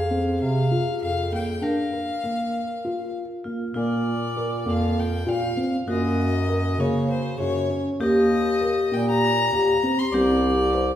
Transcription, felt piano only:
0.10 0.47 C4 medium
0.71 1.07 F4 medium
1.32 1.50 A#3 medium
1.62 1.80 D4 medium
1.92 2.11 A#4 medium
2.24 2.60 A#3 medium
2.85 3.21 F4 medium
3.45 3.63 A#3 medium
3.75 4.11 A#3 medium
4.37 4.54 A#4 medium
4.66 5.02 A#3 medium
5.27 5.45 F4 medium
5.57 5.75 C4 medium
5.88 6.24 A#3 medium
6.49 6.67 A#4 medium
6.79 7.15 A#3 medium
7.40 7.58 F#4 medium
7.70 7.88 C#4 medium
8.00 8.36 A#3 medium
8.61 8.79 A#4 medium
8.91 9.28 A#3 medium
9.53 9.71 G4 medium
9.83 10.01 C4 medium
10.14 10.50 C4 medium
10.74 10.92 C5 medium

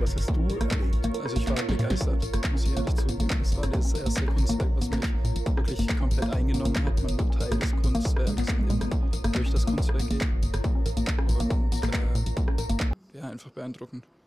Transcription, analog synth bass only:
0.07 0.15 G#1 medium
0.18 0.25 G#1 medium
0.50 0.58 A#1 medium
0.61 0.68 A#1 medium
0.93 1.01 A#1 loud
1.04 1.12 A#1 medium
1.36 1.44 A#1 loud
1.47 1.55 A#1 medium
1.69 1.76 A#1 medium
1.79 1.87 A#2 medium
1.90 1.98 A#1 medium
2.22 2.30 A#1 medium
2.34 2.41 G#1 medium
2.66 2.74 A#1 medium
2.77 2.84 A#1 medium
3.09 3.17 A#1 medium
3.20 3.27 A#1 medium
3.42 3.49 G#1 medium
3.52 3.60 G#1 loud
3.63 3.70 G#1 medium
3.95 4.03 A#1 medium
4.06 4.14 A#1 medium
4.38 4.46 A#1 loud
4.49 4.57 A#1 medium
4.81 4.89 A#1 medium
4.93 5.00 A#1 medium
5.14 5.22 A#1 medium
5.24 5.33 A#2 loud
5.36 5.43 A#1 medium
5.68 5.76 A#1 loud
5.79 5.86 G#1 medium
6.11 6.19 A#1 loud
6.22 6.30 A#1 medium
6.54 6.62 A#1 loud
6.65 6.73 A#1 medium
6.87 6.94 G#1 medium
6.97 7.05 G#1 loud
7.08 7.16 G#1 medium
7.40 7.48 A#1 medium
7.51 7.59 A#1 medium
7.83 7.92 A#1 loud
7.95 8.02 A#1 medium
8.27 8.35 A#1 medium
8.38 8.45 A#1 medium
8.59 8.67 A#1 medium
8.70 8.78 A#2 medium
8.81 8.88 A#1 medium
9.13 9.21 A#1 medium
9.24 9.32 G#1 medium
9.56 9.64 A#1 loud
9.67 9.75 A#1 medium
9.99 10.07 A#1 medium
10.10 10.18 A#1 medium
10.32 10.40 G#1 medium
10.42 10.51 G#1 loud
10.54 10.61 G#1 medium
10.86 10.94 A#1 loud
10.97 11.04 A#1 medium
11.29 11.37 A#1 medium
11.40 11.47 A#1 medium
11.72 11.80 A#1 medium
11.83 11.91 A#1 medium
12.05 12.12 A#1 medium
12.15 12.23 A#2 loud
12.26 12.34 A#1 medium
12.58 12.66 A#1 loud
12.70 12.77 G#1 medium

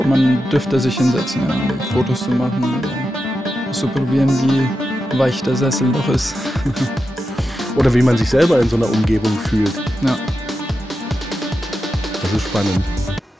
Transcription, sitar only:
0.14 0.33 D4 medium
0.97 1.09 F4 medium
1.18 1.36 C4 loud
1.49 1.67 C4 medium
1.80 1.98 C4 medium
2.63 2.75 D#4 medium
2.83 3.02 D4 loud
3.14 3.33 D4 medium
3.45 3.64 D4 medium
4.28 4.40 F4 medium
4.49 4.67 D4 loud
4.80 4.98 D4 medium
5.11 5.29 D4 loud
5.94 6.06 A#3 medium
6.14 6.33 D4 loud
6.45 6.64 D4 medium
6.76 6.95 D4 loud
7.59 7.71 F4 medium
7.80 7.98 C4 loud
8.11 8.29 C4 medium
8.42 8.60 C4 loud
9.25 9.37 D#4 medium
9.45 9.64 D4 medium
9.76 9.95 D4 medium
10.07 10.26 D4 medium
10.28 10.46 D4 loud
10.59 10.77 D4 medium
10.90 11.08 D4 medium
11.11 11.29 D4 loud
11.42 11.51 D4 medium
11.52 11.71 D4 loud
11.83 11.92 D4 medium
11.94 12.12 D4 loud
12.14 12.33 D4 loud
12.35 12.53 D4 loud
12.56 12.74 D4 loud
12.76 12.95 D4 loud
13.07 13.20 D4 medium

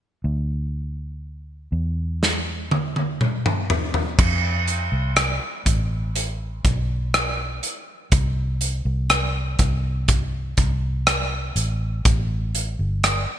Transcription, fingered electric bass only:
0.24 1.68 D2 medium
1.72 4.14 E2 medium
4.19 4.88 F2 medium
4.92 5.38 C2 medium
5.66 6.60 A1 medium
6.64 7.59 B1 medium
8.12 8.82 C2 loud
8.85 9.55 C2 medium
9.59 10.54 C2 medium
10.58 11.52 C2 medium
11.56 12.02 A1 medium
12.05 12.75 A1 medium
12.79 13.25 G1 medium

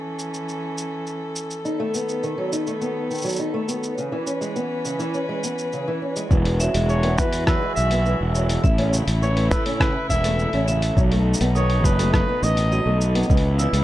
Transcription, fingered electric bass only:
6.31 6.67 E1 medium
6.75 7.18 E1 loud
7.18 7.54 E2 medium
7.77 8.13 B1 medium
8.21 8.56 E1 medium
8.64 9.00 A1 medium
9.08 9.51 A1 loud
9.51 9.87 A2 medium
10.10 10.46 E1 medium
10.54 10.89 A1 medium
10.97 11.33 B1 medium
11.41 11.84 B1 loud
11.84 12.20 F#1 medium
12.43 12.79 A1 medium
12.86 13.22 B1 medium
13.30 13.66 C#2 medium
13.73 13.84 C#2 loud

